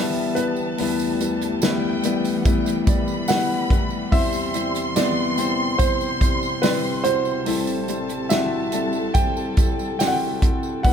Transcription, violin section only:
0.00 1.62 A5 medium
1.62 2.39 G5 loud
2.38 2.45 F#5 medium
2.45 2.87 G5 medium
2.87 4.08 B5 loud
4.12 7.46 C6 loud
7.46 10.42 A5 medium
10.85 10.93 B5 loud

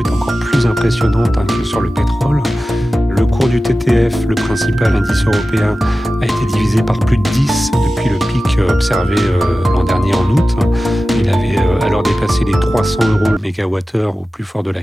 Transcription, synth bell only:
0.05 0.30 D6 loud
0.29 0.74 F6 loud
0.77 1.02 F6 loud
1.01 1.50 E6 loud
1.49 1.98 D6 medium
1.97 2.89 A#5 medium
4.37 4.86 G6 loud
4.85 5.10 F6 loud
5.09 5.31 G6 loud
5.33 5.82 F6 loud
5.81 6.30 D6 medium
6.29 7.45 C6 medium
7.49 7.74 A5 medium
7.73 8.22 A#5 loud
8.21 8.66 D6 loud
8.69 8.94 F6 loud
8.93 9.43 E6 loud
9.41 9.66 D6 loud
9.65 9.88 C6 loud
9.89 10.14 C6 loud
10.13 10.81 A#5 medium
11.33 11.44 A5 medium
11.57 11.82 A5 medium
11.81 12.06 A#5 medium
12.05 12.30 C6 loud
12.29 12.40 D6 loud
12.53 13.02 E6 loud
13.01 13.37 F6 loud

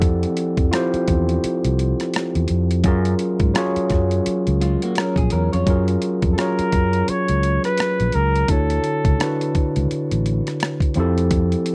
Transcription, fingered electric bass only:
0.00 0.24 F2 medium
0.59 0.70 F2 medium
0.94 muted fingered electric bass stroke soft
1.09 1.37 E2 medium
1.44 muted fingered electric bass stroke soft
1.65 1.93 C2 medium
2.36 2.47 E2 medium
2.50 2.85 F2 medium
2.85 3.13 F#2 loud
3.41 3.52 G#2 medium
3.77 muted fingered electric bass stroke soft
3.91 4.19 F#2 medium
4.27 muted fingered electric bass stroke soft
4.47 4.75 C#2 medium
5.17 5.29 A#1 medium
5.33 5.49 E2 medium
5.54 5.65 F2 medium
5.68 5.96 F#2 medium
6.23 6.35 F2 medium
6.59 muted fingered electric bass stroke soft
6.74 7.02 F#2 medium
7.09 muted fingered electric bass stroke soft
7.29 7.58 C#2 medium
8.00 8.12 A#1 medium
8.15 8.43 C#2 medium
8.50 8.78 D2 medium
9.05 9.17 C#2 medium
9.56 muted fingered electric bass stroke soft
9.77 9.88 C#2 medium
9.91 muted fingered electric bass stroke soft
10.12 10.40 A1 medium
10.97 11.54 F2 medium

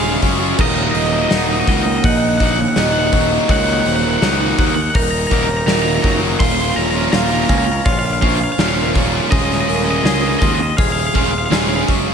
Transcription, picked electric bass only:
0.00 0.16 D#1 medium
0.22 0.53 F#1 loud
0.58 0.89 D#1 medium
0.94 1.25 D#1 loud
1.31 1.61 D#1 medium
1.67 1.98 C#2 medium
2.04 2.64 A#1 loud
2.76 3.37 D#1 loud
3.49 3.79 C#2 loud
3.86 4.16 D#1 loud
4.22 4.52 C#2 loud
4.58 4.89 D#2 loud
4.95 5.25 D#1 loud
5.31 5.61 D#1 loud
5.67 5.97 D#1 loud
6.04 6.34 F#1 loud
6.40 6.70 D#1 loud
6.76 7.07 D#1 medium
7.13 7.43 D#1 loud
7.49 7.80 C#2 loud
7.86 8.47 A#1 loud
8.58 9.19 D#1 loud
9.32 9.62 D#1 medium
9.68 9.98 D#1 medium
10.04 10.35 C#2 loud
10.41 10.72 D#2 loud
10.78 11.09 D#1 loud
11.15 11.45 D#1 medium
11.51 11.82 D#1 medium
11.89 12.13 F#1 medium

